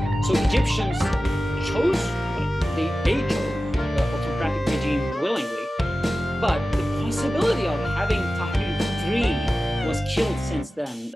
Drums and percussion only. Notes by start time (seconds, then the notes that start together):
0.33 snare
0.45 kick
0.57 kick
1.00 floor tom
1.13 kick
1.25 kick, open hi-hat
1.93 snare, open hi-hat
2.62 kick, open hi-hat
3.05 kick
3.30 snare, open hi-hat
3.74 kick
3.98 kick, open hi-hat
4.66 snare, open hi-hat
5.36 open hi-hat
5.80 kick
6.03 snare, open hi-hat
6.48 kick
6.73 kick, open hi-hat
7.41 snare, open hi-hat
8.10 kick, open hi-hat
8.55 kick
8.79 snare, open hi-hat
9.24 kick
9.48 kick, open hi-hat
10.17 snare, open hi-hat
10.86 open hi-hat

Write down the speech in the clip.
So Egyptians chose, they, they chose uh, autocratic regime willingly, but the possibility of having Tahrir 3 was killed since then.